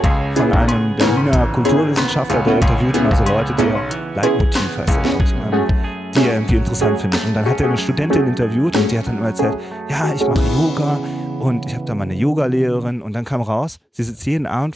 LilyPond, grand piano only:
\new Staff \with { instrumentName = "Grand piano" } { \clef bass \time 4/4 \key cis \minor \tempo 4 = 93 cis,8 r16 b,,16 r8 gis,,4.~ gis,,16 r16 cis,16 r16 | cis,8. cis,8. b,,8 r4. cis,16 r16 | r1 | r1 |
r1 | }